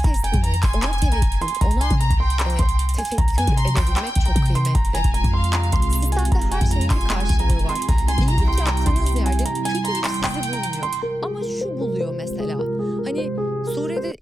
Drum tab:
HH |x--x--x--x--x--x--o--x--x--x--x--x--x--x--x-x-x-|x--x--x--x--x--x-----x--x--x--x--x--x--x--x-x-x-|x--x--x--x--x--x--o--x--x--x--x--x--x--x--x--x--|x--x--x--x--x--x-----x--x--x--x--x--x--x--x-x-x-|
CP |------------------x-----x-----------------------|------------------------x-----------------------|------------------x-----x-----------------------|------------------------x-----------------------|
BD |o--------o--------o-----------o-----o-----------|o--------o-----o--------------o-----------------|o--------o--------o-----------o-----o-----------|o--------o-----o--------------o-----------------|

HH |x--x--x--x--x--x--o--x--x--x--x--x--x--x--x-x-x-|x--x--x--x--x--x-----x--x--x--x--x--x--x--x-x-x-|x--x--x--x--x--x--o--x--x--x--x--x--x--x--x--x--|------------------------------------------------|
CP |------------------x-----x-----------------------|------------------------x-----------------------|------------------x-----x-----------------------|------------------------------------------------|
BD |o--------o--------o-----------o-----o-----------|o--------o-----o--------------o-----------------|------------------------------------------------|------------------------------------------------|

HH |------------------------------------------------|
CP |------------------------------------------------|
BD |------------------------------------------------|